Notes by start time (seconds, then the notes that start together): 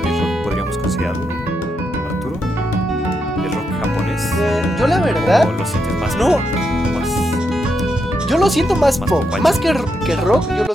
0.03 E2 B3 G#4 C#5, muted conga
0.12 low conga
0.19 G#3 B4, high conga
0.35 B3, muted nylon-string guitar stroke, low conga
0.44 muted conga, low conga
0.51 B1 G#3 D5, high conga
0.67 B2 G#4 C#5
0.84 muted conga, high conga, low conga
0.91 low conga
0.99 E2 B3 B4
1.15 G#3, high conga, low conga
1.22 muted conga
1.30 E3 B3 B4, low conga
1.39 low conga
1.47 E3 G#3 C#5, high conga
1.62 B2 G#4, muted conga, low conga
1.70 low conga
1.78 B4, high conga
1.86 low conga
1.93 D2 D3 A3 D4 F#4 B4, muted conga
2.02 low conga
2.10 D4, high conga
2.26 A3 F#4, low conga
2.34 muted conga, low conga
2.41 A1 B3 A4, high conga
2.49 D4
2.57 A2 F#4
2.73 F#4, muted conga, high conga, low conga
2.81 low conga
2.89 D2 D3 B3 F#4
2.98 D4
3.05 D4 A4, high conga, low conga
3.12 muted conga
3.21 A3 D4 F#4
3.28 low conga
3.36 D3 E4, high conga
3.52 C#3 A4, muted conga, low conga
3.61 low conga
3.68 B2 D4, high conga
3.76 low conga
3.84 A1 A2 B3 C#4 B4, muted conga, low conga
3.94 C#4
3.99 A3 A4, high conga
4.16 E3 B3, low conga
4.24 C#4, muted conga, low conga
4.31 E2 A3 C#5, high conga
4.48 E2 E4 B4
4.64 muted conga, high conga
4.72 low conga
4.79 A1 A2 C#4 A4
4.95 A3 D4, high conga
5.03 muted conga
5.11 E3 C#4 A4
5.15 E4, low conga
5.27 A2 B4, high conga
5.43 G#2, muted conga, low conga
5.58 F#2 D4 A4, high conga
5.74 E1 E2 B3 E4 C#5, muted conga, shekere
5.82 low conga
5.90 G#3, high conga
5.97 shekere
6.06 E3 B3 B4, low conga, shekere
6.10 D4, muted conga, low conga
6.21 B1 G#3 C#4, high conga
6.30 shekere
6.37 B2 G#4
6.46 shekere
6.53 E4 G#4, muted conga, high conga
6.61 low conga, shekere
6.70 E1 E2 B3
6.78 shekere
6.85 G#3 B4, high conga, low conga, shekere
6.93 muted conga, shekere
7.00 E3 B3 G#4, low conga
7.08 low conga
7.16 E2 G#3, high conga, shekere
7.24 shekere
7.33 B2 G#4 B4, muted conga, low conga
7.40 low conga, shekere
7.48 G#4, high conga
7.56 low conga
7.63 E1 E2 B3 B4 C#5, muted conga, shekere
7.72 low conga
7.79 G#3 B4, high conga
7.88 shekere
7.96 E3 B3, low conga, shekere
8.03 muted conga, low conga
8.12 B1 G#3 D5, high conga
8.20 shekere
8.28 G#4 C#5, muted nylon-string guitar stroke
8.36 shekere
8.42 muted conga, high conga, low conga
8.51 low conga, shekere
8.60 E1 E2 B3 B4
8.67 shekere
8.75 G#3, high conga, low conga, shekere
8.83 muted conga, shekere
8.91 E3 B3, low conga
8.98 low conga
9.07 E2 A2 C#5, high conga, shekere
9.15 shekere
9.22 B2, muted conga, low conga
9.30 low conga, shekere
9.38 C#3 B4, high conga
9.45 low conga
9.53 D2 D3 F#4 B4, muted conga, shekere
9.61 low conga
9.68 D4, high conga
9.77 shekere
9.85 A3 F#4 A4, low conga, shekere
9.94 muted conga, low conga
10.01 A1 B3 A4, high conga
10.10 D4, shekere
10.18 A2 F#4
10.26 shekere
10.33 F#4, muted conga, high conga, low conga
10.42 low conga, shekere
10.49 D2 D4 F#4, muted nylon-string guitar stroke
10.58 shekere